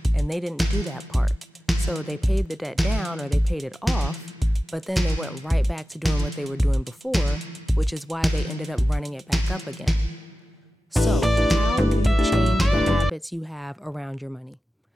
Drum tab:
CC |----------------|----------------|----------------|----------------|
HH |xxxxxxxxxxxxxxxx|xxxxxxxxxxxxxxxx|xxxxxxxxxxxxxxxx|xxxxxxxxxxxxxxxx|
SD |----o-------o---|----o-------o---|----o-------o---|----o-------o---|
BD |o---o---o---o---|o---o---o---o---|o---o---o---o---|o---o---o---o---|

CC |----------------|x---------------|
HH |xxxxxxxx--------|x-xxx-xxxxxxx-xx|
SD |----o---o-------|----o-------o---|
BD |o---o---o-------|o---o---o---o---|